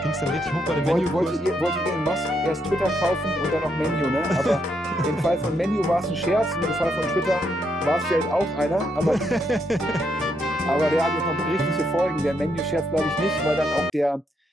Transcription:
Already playing: G1 D4
0.03 D#5, high bongo, high conga
0.17 F5
0.26 F4 G5, high bongo, high conga, maracas
0.46 D#2 C5, high bongo, high conga, maracas
0.66 A#4 D5, high bongo, high conga, low conga, maracas
0.86 A#4, high bongo, high conga, maracas
1.06 F2, high bongo, low bongo, high conga, maracas
1.26 D#5, high conga, maracas
1.46 high bongo, high conga, maracas
1.50 D#5
1.63 C5 F5, high conga
1.76 D#5
1.86 A4 D5, high bongo, high conga, maracas
2.05 D2 D4 F5, high bongo, high conga, maracas
2.25 high bongo, high conga, maracas
2.30 F#5
2.45 F#4 A4, high bongo, high conga
2.64 G1, high bongo, high conga, maracas
2.70 C5
2.84 D5 D#5, low bongo, high conga, maracas
3.05 D4, high bongo, high conga, maracas
3.09 D5
3.23 D#5, high bongo, high conga
3.36 D5
3.44 F4, high bongo, high conga, maracas
3.49 C5
3.64 D#2 A#4, high bongo, high conga, maracas
3.84 A4 D5, high bongo, high conga, low conga, maracas
4.04 A#3, high bongo, high conga, low conga
4.24 F2, high bongo, low bongo, high conga, maracas
4.44 G4 D#5, high conga, maracas
4.64 F4, high bongo, high conga, maracas
4.84 C5, high conga, maracas
5.04 A4, high bongo, high conga, maracas
5.24 D2 D4, high bongo, high conga, maracas
5.44 high bongo, high conga, maracas
5.63 F#4, high bongo, high conga
5.83 G1, high bongo, low bongo, high conga, maracas
6.03 D5, high bongo, high conga, maracas
6.23 D4, high bongo, high conga, maracas
6.27 G4
6.40 A#4, high conga, maracas
6.44 high bongo
6.52 D5
6.62 F4, high bongo, high conga, maracas
6.66 F5
6.82 D#2 D#5, high bongo, high conga, maracas
7.02 D5, high bongo, high conga, low conga, maracas
7.22 A#4 C5, high bongo, high conga
7.42 F2 A#4, high bongo, low bongo, high conga, maracas
7.62 G4 D#5, high conga, maracas
7.82 A4, high bongo, high conga, maracas
8.01 D#4 C5, high conga
8.21 A4, high bongo, high conga, maracas
8.41 D2 D4, high conga, maracas
8.61 low bongo, high conga, maracas
8.80 F#4, low bongo, high conga
9.00 G1, low bongo, high conga, maracas
9.20 D5, low bongo, high conga, maracas
9.40 D4, high conga, maracas
9.60 high conga, maracas
9.80 G4 A#4, high conga, maracas
9.99 D#2 D4 A4 C5, high conga, maracas
10.20 A#4 D5, high conga, low conga, maracas
10.39 G4 C5, high conga, low conga, maracas
10.59 F2, high conga, maracas
10.79 F4 G4 A#4, high conga, maracas
10.99 F4 A4, high conga, maracas
11.19 F4 A4 C5, high conga
11.38 high conga, maracas
11.59 D2 D4, high conga, maracas
11.79 high conga, maracas
11.99 F#4, high conga
12.18 G1 A4, high conga, maracas
12.38 high conga, maracas
12.58 D4, high conga, maracas
12.78 high conga, maracas
12.97 G4 A#4 D5, high conga, maracas
13.17 D#2 D4 C5 D#5, high conga, maracas
13.37 D5 F5, high conga, low conga, maracas
13.57 G4 A#4 D#5, high conga
13.77 F2, high conga, maracas

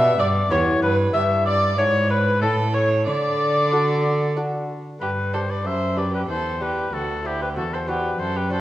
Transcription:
Already playing: B2 B3 D4 G4 E5
0.19 G2 D5
0.50 E2 B3 E4 G4 C#5
0.82 G2 B4
1.13 G2 B3 E4 G4 E5
1.46 D5
1.77 G#2 D4 E4 C#5
2.10 B4
2.41 A2 C#4 E4 A4
2.74 C#5
3.07 D3 D5
3.72 D4 F#4 A4
4.37 D4 F#4 A4
5.01 G2 G4 B4
5.34 D4 G4 A4 C5
5.50 B4 D5
5.64 F#2 C5 E5
5.96 D4 G4 B4 D5
6.13 G4 B4
6.29 E2 A4 C5
6.60 D4 G4 B4
6.93 D2 F#4 A4
7.24 C4 D4 E4 F#4 G4
7.41 G4 B4
7.56 E2 F#4 A4
7.74 A4 C5
7.87 C4 D4 F#4 G4 B4
8.19 F#2 A4 C5
8.37 G4 B4
8.50 C4 D4 F#4 A4 C5

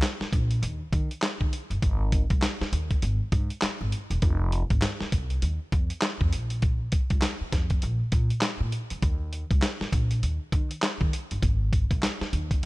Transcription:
0.02 snare, clap, closed hi-hat
0.21 muted upright bass stroke, snare
0.33 A#1, kick, closed hi-hat
0.51 closed hi-hat
0.62 D#2, closed hi-hat
0.93 D#3, kick, closed hi-hat
1.11 closed hi-hat
1.22 snare, clap, closed hi-hat
1.41 D#3, kick
1.53 closed hi-hat
1.70 G1, closed hi-hat
1.82 G#1, kick, closed hi-hat
2.12 kick, closed hi-hat
2.30 C2, kick, closed hi-hat
2.42 snare, clap, closed hi-hat
2.61 muted upright bass stroke, snare
2.72 D#2, closed hi-hat
2.91 kick, closed hi-hat
3.02 G#1, closed hi-hat
3.32 G#2, kick, closed hi-hat
3.50 closed hi-hat
3.62 muted upright bass stroke, snare, clap, closed hi-hat
3.81 G#1
3.92 closed hi-hat
4.10 E1, closed hi-hat
4.22 F1, kick, closed hi-hat
4.52 closed hi-hat
4.70 G#1, kick, closed hi-hat
4.82 snare, clap, closed hi-hat
5.00 muted upright bass stroke, snare
5.12 C2, kick, closed hi-hat
5.30 closed hi-hat
5.42 D#2, closed hi-hat
5.72 F2, kick, closed hi-hat
5.90 closed hi-hat
6.02 snare, clap, closed hi-hat
6.21 F2, kick
6.33 A#1, closed hi-hat
6.50 closed hi-hat
6.62 kick, closed hi-hat
6.92 kick, closed hi-hat
7.10 C#2, kick, closed hi-hat
7.22 snare, clap, closed hi-hat
7.41 muted upright bass stroke
7.52 F2, kick, snare, closed hi-hat
7.70 kick, closed hi-hat
7.82 A#1, closed hi-hat
8.12 A#2, kick, closed hi-hat
8.30 closed hi-hat
8.41 snare, clap, closed hi-hat
8.61 A#2
8.72 closed hi-hat
8.90 D2, closed hi-hat
9.02 D#2, kick, closed hi-hat
9.33 closed hi-hat
9.51 C#2, kick, closed hi-hat
9.62 snare, clap, closed hi-hat
9.81 muted upright bass stroke, snare
9.92 A#1, kick, closed hi-hat
10.11 closed hi-hat
10.23 D#2, closed hi-hat
10.52 D#3, kick, closed hi-hat
10.71 closed hi-hat
10.82 snare, clap, closed hi-hat
11.01 D#3, kick
11.13 closed hi-hat
11.31 G1, closed hi-hat
11.43 G#1, kick, closed hi-hat
11.73 kick, closed hi-hat
11.91 C2, kick, closed hi-hat
12.03 snare, clap, closed hi-hat
12.21 muted upright bass stroke, snare
12.33 D#2, closed hi-hat
12.51 kick, closed hi-hat

